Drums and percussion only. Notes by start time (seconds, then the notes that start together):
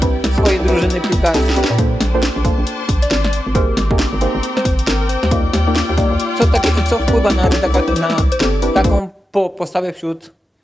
0.02 kick, closed hi-hat
0.24 snare, open hi-hat
0.38 kick
0.46 snare, closed hi-hat
0.68 open hi-hat
0.82 kick, closed hi-hat
0.90 closed hi-hat
1.04 snare
1.12 kick, open hi-hat
1.26 closed hi-hat
1.34 snare, closed hi-hat
1.49 snare
1.56 open hi-hat
1.64 snare
1.78 kick, closed hi-hat
2.00 snare, open hi-hat
2.23 snare, closed hi-hat
2.45 kick, open hi-hat
2.67 closed hi-hat
2.89 kick, open hi-hat
3.02 closed hi-hat
3.11 snare, closed hi-hat
3.24 snare
3.33 open hi-hat
3.55 kick, closed hi-hat
3.77 snare, open hi-hat
3.91 kick
3.99 snare, closed hi-hat
4.21 open hi-hat
4.43 closed hi-hat
4.57 snare
4.65 kick, open hi-hat
4.79 closed hi-hat
4.87 snare, closed hi-hat
5.09 open hi-hat
5.23 snare
5.31 kick, closed hi-hat
5.53 snare, open hi-hat
5.75 snare, closed hi-hat
5.98 kick, open hi-hat
6.20 closed hi-hat
6.42 kick, open hi-hat
6.55 closed hi-hat
6.64 snare, closed hi-hat
6.77 snare
6.86 open hi-hat
7.08 kick, closed hi-hat
7.30 snare, open hi-hat
7.44 kick
7.52 snare, closed hi-hat
7.74 open hi-hat
7.88 closed hi-hat
7.96 closed hi-hat
8.10 snare
8.18 kick, open hi-hat
8.32 closed hi-hat
8.40 snare, closed hi-hat
8.62 open hi-hat
8.76 snare
8.84 kick, closed hi-hat